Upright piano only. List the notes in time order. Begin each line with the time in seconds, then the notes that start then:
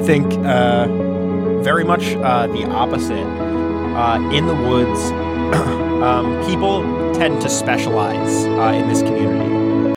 Already playing: G#3 A3 C#4
0.10 G#3
0.25 A3
0.40 C#4
0.55 A3
0.70 G#3
0.84 A3
1.00 C#4
1.15 A3
1.30 G#3
1.45 A3
1.60 C#4
1.75 A3
1.90 G#3
2.05 A3
2.20 C#4
2.35 A3
2.50 G#3
2.65 B3
2.80 E4
2.95 B3
3.10 G#3
3.25 B3
3.40 E4
3.55 B3
3.70 G#3
3.84 B3
3.99 E4
4.14 B3
4.29 G#3
4.44 B3
4.59 E4
4.74 B3
4.89 G#3
5.04 B3
5.19 E4
5.35 B3
5.50 G#3
5.64 B3
5.79 E4
5.94 B3
6.09 G#3
6.24 B3
6.40 E4
6.54 B3
6.69 G#3
6.85 B3
6.99 E4
7.15 B3
7.30 A3
7.45 C#4
7.59 E4
7.75 C#4
7.90 A3
8.05 C#4
8.20 E4
8.35 C#4
8.50 A3
8.65 C#4
8.80 E4
8.95 C#4
9.10 A3
9.25 C#4
9.40 E4
9.55 C#4
9.70 A3
9.85 C#4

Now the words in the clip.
think uh, very much uh, the opposite. Uh, in the woods, um, people tend to specialize uh, in this community.